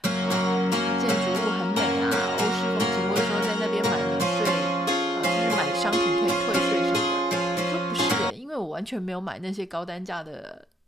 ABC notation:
X:1
M:4/4
L:1/16
Q:"Swing 16ths" 1/4=116
K:F#
V:1 name="Twelve-string acoustic guitar"
[F,,C,F,A,CA]2 [F,,C,F,A,CA]3 [F,,C,F,A,CA]3 [F,,C,F,A,CA]2 [F,A,CA]3 [F,,C,F,A,CA]3 | [F,,C,F,A,CA]2 [F,,C,F,A,CA]3 [F,,C,F,A,CA]3 [F,,C,F,A,CA]2 [F,A,CA]3 [F,,C,F,A,CA]3 | [E,CEG]2 [E,CEG]3 [E,CEG]3 [E,CEG]2 [E,CEG]3 [E,CEG]3 | [E,CEG]2 [E,CEG]3 [E,CEG]3 [E,CEG]2 [E,CEG]3 [E,CEG] [F,,C,F,A,CA]2 |]